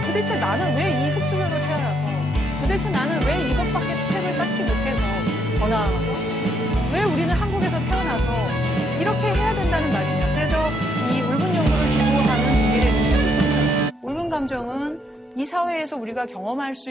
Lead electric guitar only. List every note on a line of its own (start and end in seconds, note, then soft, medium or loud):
0.04 1.74 D5 medium
3.22 3.65 B4 medium
3.65 3.77 A4 medium
3.81 4.41 C#5 medium
4.42 4.69 D5 medium
4.69 4.96 C#5 medium
4.98 6.69 A4 medium
7.93 8.51 B4 medium
8.49 9.38 C#5 medium
9.34 9.75 B4 medium
9.78 10.33 C#5 medium
10.35 10.51 D5 medium
10.51 11.38 E5 medium
12.01 12.25 G#5 medium
12.28 12.80 F#5 medium
12.87 13.12 E5 medium
13.15 13.91 D5 medium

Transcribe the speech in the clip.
도대체 나는 왜 이 흙수저로 태어나서 도대체 나는 왜 이것밖에 스펙을 쌓지 못해서 더 나아가서 왜 우리는 한국에서 태어나서 이렇게 해야 된다는 말이냐. 그래서 이 울분 연구를 주도하는 독일의 린든 교수는 울분 감정은 이 사회에서 우리가 경험할 수